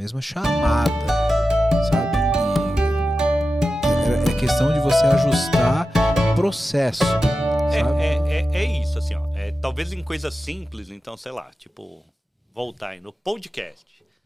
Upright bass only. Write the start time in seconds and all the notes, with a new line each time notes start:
0.44 D2
0.65 D2
1.07 A1
2.13 G1
2.34 G1
2.77 D2
3.83 E1
4.05 E1
4.47 B1
5.53 A1
5.96 A1
6.17 A1
7.01 A1
7.23 D2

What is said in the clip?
mesma chamada, sabe? E é, é questão de você ajustar processo, É, sabe? é, é, é isso, assim, ó. É, talvez em coisas simples, então, sei lá, tipo, voltar aí no podcast.